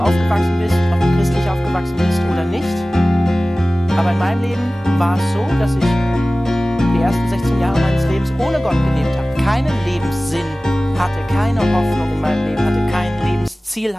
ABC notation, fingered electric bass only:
X:1
M:6/8
L:1/8
Q:3/8=62
K:Fm
V:1 name="Fingered electric bass" clef=bass
F,,2 F,, C,,3 | F,,3 F,,2 F,, | G,,3 G,,2 C,, | B,,,3 B,,,2 =B,,, |
C,,3 C,,2 C,, | G,,,3 G,,,2 G,,, | A,,,3 A,,,2 A,,, |]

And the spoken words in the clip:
aufgewachsen bist, ob du christlich aufgewachsen bist oder nicht. Aber in meinem Leben war es so, dass ich die ersten 16 Jahre meines Lebens ohne Gott gelebt habe, keinen Lebenssinn hatte, keine Hoffnung in meinem Leben hatte, kein Lebensziel